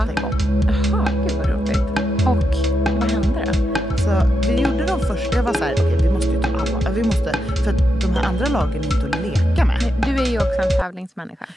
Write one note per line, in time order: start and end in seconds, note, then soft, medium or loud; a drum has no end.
0.00 0.39 C#2 loud
0.00 4.17 G#3 medium
0.00 10.82 E4 medium
0.00 10.82 B4 medium
0.00 7.75 C#5 medium
0.00 10.82 C#5 medium
0.17 cross-stick loud
0.32 kick medium
0.32 claves soft
0.40 0.61 C#2 medium
0.40 closed hi-hat medium
0.62 2.18 C#2 loud
0.62 kick loud
0.84 closed hi-hat medium
1.06 cross-stick loud
1.29 closed hi-hat medium
1.44 kick loud
1.44 claves soft
1.66 closed hi-hat soft
1.74 kick loud
1.74 closed hi-hat medium
1.74 claves medium
1.96 cross-stick loud
2.19 2.40 E2 medium
2.19 closed hi-hat medium
2.41 3.55 C#2 medium
2.41 kick loud
2.64 closed hi-hat medium
2.86 cross-stick loud
3.01 closed hi-hat soft
3.01 claves medium
3.09 closed hi-hat medium
3.23 kick loud
3.23 closed hi-hat soft
3.46 closed hi-hat soft
3.53 3.97 G#1 loud
3.53 kick loud
3.53 closed hi-hat soft
3.75 cross-stick loud
3.90 kick medium
3.90 claves soft
3.98 4.19 E2 loud
3.98 closed hi-hat soft
4.20 5.76 B1 medium
4.20 10.82 A3 medium
4.20 kick loud
4.43 closed hi-hat medium
4.58 4.81 B4 medium
4.65 cross-stick loud
4.88 closed hi-hat soft
5.02 kick medium
5.02 claves soft
5.25 closed hi-hat soft
5.32 kick loud
5.32 closed hi-hat medium
5.32 claves medium
5.47 5.77 G#4 medium
5.55 cross-stick loud
5.77 5.98 E2 medium
5.77 closed hi-hat medium
5.99 7.55 B1 medium
5.99 kick loud
6.22 closed hi-hat soft
6.44 cross-stick loud
6.59 closed hi-hat soft
6.59 claves medium
6.66 closed hi-hat medium
6.81 kick medium
6.81 closed hi-hat soft
7.04 closed hi-hat soft
7.11 kick loud
7.11 closed hi-hat medium
7.34 cross-stick loud
7.49 kick medium
7.49 claves soft
7.56 7.77 B1 medium
7.56 closed hi-hat soft
7.78 9.34 B1 medium
7.78 10.82 D#5 loud
7.78 kick loud
8.01 closed hi-hat medium
8.16 8.39 B4 medium
8.23 cross-stick medium
8.46 closed hi-hat medium
8.61 kick medium
8.61 claves soft
8.83 closed hi-hat soft
8.91 kick loud
8.91 closed hi-hat medium
8.91 claves medium
9.13 cross-stick loud
9.35 9.56 E2 medium
9.35 closed hi-hat soft
9.58 10.82 B1 loud
9.58 kick loud
9.80 closed hi-hat medium
10.03 cross-stick loud
10.18 closed hi-hat soft
10.18 claves medium
10.25 closed hi-hat medium
10.40 10.59 C#5 medium
10.40 kick medium
10.40 closed hi-hat soft
10.40 claves soft
10.62 10.82 C#5 medium
10.62 closed hi-hat soft
10.70 kick loud
10.70 closed hi-hat medium